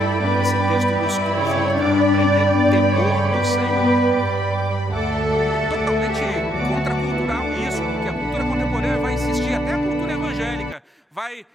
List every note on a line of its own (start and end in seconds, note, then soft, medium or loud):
0.00 0.11 G2 medium
0.00 0.16 A3 medium
0.00 0.19 E4 medium
0.00 0.20 A4 medium
0.00 0.19 D5 medium
0.00 1.73 D5 medium
0.00 1.73 G5 medium
0.00 0.19 B5 medium
0.00 1.73 B5 medium
0.00 0.21 B5 medium
0.20 0.89 G2 medium
0.20 1.21 B3 medium
0.20 0.59 D4 medium
0.20 0.38 B4 medium
0.20 1.38 B4 medium
0.20 0.38 G5 medium
0.20 0.39 D6 medium
0.39 0.59 D5 medium
0.39 0.59 B5 medium
0.39 0.60 B5 medium
0.58 0.99 B3 medium
0.58 0.78 B4 medium
0.58 0.78 G5 medium
0.58 0.79 D6 medium
0.79 0.99 D5 medium
0.79 0.99 B5 medium
0.97 1.68 G2 medium
0.97 1.76 E4 medium
0.97 1.16 B4 medium
0.97 1.16 G5 medium
0.97 1.17 D6 medium
1.18 1.38 D5 medium
1.18 1.38 B5 medium
1.38 1.76 C#3 medium
1.38 1.57 B4 medium
1.38 1.76 C#5 medium
1.38 1.57 G5 medium
1.38 1.58 D6 medium
1.57 1.77 D5 medium
1.57 1.77 B5 medium
1.76 2.46 G2 medium
1.76 2.93 D4 medium
1.76 2.54 D4 medium
1.76 1.95 B4 medium
1.76 2.94 D5 loud
1.76 4.75 D5 medium
1.76 1.95 G5 medium
1.76 4.75 G5 medium
1.76 4.60 B5 medium
1.76 1.95 D6 medium
1.96 2.16 D5 medium
1.96 2.15 B5 medium
1.96 2.16 B5 medium
2.17 2.35 B4 medium
2.17 2.35 G5 medium
2.17 2.36 D6 medium
2.36 2.55 D5 medium
2.36 2.55 B5 medium
2.54 3.24 G2 medium
2.54 2.94 B3 medium
2.54 2.72 B4 medium
2.54 2.72 G5 medium
2.54 2.73 D6 medium
2.75 2.94 D5 medium
2.75 2.94 B5 medium
2.93 3.33 C#3 medium
2.93 3.33 A3 medium
2.93 3.14 B4 medium
2.93 3.33 C#5 medium
2.93 3.14 G5 medium
2.93 3.13 D6 medium
3.14 3.34 D5 medium
3.14 3.33 B5 medium
3.32 4.03 G2 medium
3.32 4.12 B3 medium
3.32 4.52 B3 medium
3.32 3.51 B4 medium
3.32 4.52 B4 medium
3.32 3.51 G5 medium
3.32 3.51 D6 medium
3.51 3.72 D5 medium
3.51 3.72 B5 medium
3.51 3.73 B5 medium
3.72 3.92 B4 medium
3.72 3.92 G5 medium
3.72 3.93 D6 medium
3.92 4.12 D5 medium
3.92 4.12 B5 medium
4.11 4.82 G2 medium
4.11 4.92 G3 medium
4.11 4.30 B4 medium
4.11 4.30 G5 medium
4.11 4.31 D6 medium
4.31 4.51 D5 medium
4.31 4.51 B5 medium
4.31 4.52 B5 soft
4.51 4.71 B4 medium
4.51 4.71 G5 medium
4.51 4.72 D6 medium
4.71 4.91 D5 soft
4.71 4.91 B5 medium
4.71 4.92 B5 medium
4.91 5.62 D2 medium
4.91 5.31 A3 medium
4.91 6.07 A3 medium
4.91 6.07 A4 loud
4.91 5.10 D5 medium
4.91 7.83 E5 medium
4.91 5.10 F#5 medium
4.91 10.73 F#5 medium
4.91 10.73 A5 medium
4.91 5.11 D6 medium
5.13 5.32 D5 medium
5.13 5.32 E5 medium
5.13 5.32 A5 medium
5.31 5.71 G3 medium
5.31 5.51 D5 medium
5.31 5.52 F#5 soft
5.31 5.52 D6 soft
5.52 5.71 D5 soft
5.52 5.71 E5 soft
5.52 5.71 A5 soft
5.70 6.41 D2 medium
5.70 6.50 A3 medium
5.70 5.90 D5 medium
5.70 5.90 F#5 soft
5.70 5.90 D6 medium
5.92 6.10 D5 soft
5.92 6.11 E5 soft
5.92 6.12 A5 soft
6.10 6.31 G3 medium
6.10 6.30 G4 medium
6.10 6.31 D5 soft
6.10 6.31 F#5 soft
6.10 6.32 D6 soft
6.31 6.51 E3 medium
6.31 6.51 E4 medium
6.31 6.51 D5 soft
6.31 6.51 E5 soft
6.31 6.51 A5 soft
6.51 7.22 D2 medium
6.51 7.12 F#3 medium
6.51 7.32 B3 medium
6.51 7.12 F#4 medium
6.51 6.71 D5 soft
6.51 6.71 F#5 soft
6.51 6.70 D6 soft
6.72 6.92 D5 soft
6.72 6.92 E5 soft
6.72 6.92 A5 soft
6.91 7.12 D5 soft
6.91 7.12 F#5 soft
6.91 7.12 D6 soft
7.11 7.32 E3 medium
7.11 7.32 E4 medium
7.11 7.33 D5 soft
7.11 7.33 E5 soft
7.11 7.32 A5 soft
7.31 8.06 D2 medium
7.31 7.52 D3 medium
7.31 8.16 A3 medium
7.31 7.53 D4 medium
7.31 7.53 D5 soft
7.31 7.53 F#5 soft
7.31 7.52 D6 soft
7.53 7.74 F#3 medium
7.53 7.74 F#4 medium
7.53 7.75 D5 soft
7.53 7.75 E5 soft
7.53 7.75 A5 soft
7.74 8.16 E3 medium
7.74 8.17 E4 medium
7.74 7.96 D5 soft
7.74 7.97 F#5 soft
7.74 7.96 D6 soft
7.97 8.18 D5 soft
7.97 8.18 E5 soft
7.97 8.17 A5 soft
8.17 8.92 B1 medium
8.17 10.73 D3 medium
8.17 10.73 B3 medium
8.17 10.73 D4 medium
8.17 8.38 B4 soft
8.17 10.73 D5 soft
8.17 8.38 F#5 soft
8.17 8.36 B5 soft
8.39 8.60 D5 soft
8.39 8.60 A5 soft
8.39 8.60 B5 soft
8.59 8.82 B4 soft
8.59 8.82 F#5 soft
8.59 8.80 B5 soft
8.81 9.03 D5 soft
8.81 9.02 A5 soft
8.81 9.04 B5 soft
9.01 9.76 B1 medium
9.01 9.21 B5 soft
9.06 9.23 B4 soft
9.06 9.24 F#5 soft
9.23 9.45 D5 soft
9.23 9.44 A5 soft
9.23 9.45 B5 soft
9.44 9.67 B4 soft
9.44 9.67 F#5 soft
9.44 9.65 B5 soft
9.66 9.88 D5 soft
9.66 9.87 A5 soft
9.66 9.88 B5 soft
9.86 10.61 B1 soft
9.86 10.08 B4 soft
9.86 10.08 F#5 soft
9.86 10.08 B5 soft
10.10 10.30 D5 soft
10.10 10.31 A5 soft
10.10 10.30 B5 soft
10.31 10.51 B4 soft
10.31 10.52 F#5 soft
10.31 10.51 B5 soft
10.52 10.73 D5 soft
10.52 10.72 A5 soft
10.52 10.73 B5 soft